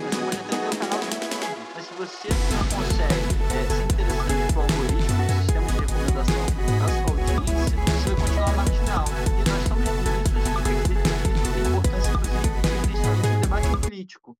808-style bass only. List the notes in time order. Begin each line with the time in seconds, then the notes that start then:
Already playing: G#1
0.12 G#1
0.32 G#2
0.52 G#1
0.72 C#2
0.92 C#2
1.12 C#2
1.31 C#2
2.31 F#1
2.51 F#1
2.70 F#1
2.90 F#1
3.10 F#1
3.30 F#1
3.50 F#1
3.70 F#1
3.90 F#1
4.10 F#1
4.29 F#1
4.49 F#1
4.69 F#1
4.89 F#1
5.09 F#2
5.29 F#2
5.49 G#1
5.68 G#1
5.88 G#1
6.08 G#1
6.28 G#1
6.48 G#1
6.68 G#2
6.88 G#1
7.08 C#2
7.27 C#2
7.47 C#2
7.67 C#2
7.87 C#2
8.07 C#2
8.17 C#2
8.27 C#2
8.47 C#2
8.67 F#1
8.86 F#1
9.06 F#1
9.26 F#1
9.46 F#1
9.66 F#1
9.86 F#1
10.06 F#1
10.26 F#1
10.45 F#1
10.65 F#1
10.85 F#1
11.05 F#1
11.25 F#1
11.45 F#1
11.65 F#2
11.84 G#1
12.04 G#1
12.24 G#1
12.44 G#1
12.64 G#1
12.84 G#1
13.04 G#2
13.23 G#2
13.43 C#2
13.63 C#2
13.83 C#2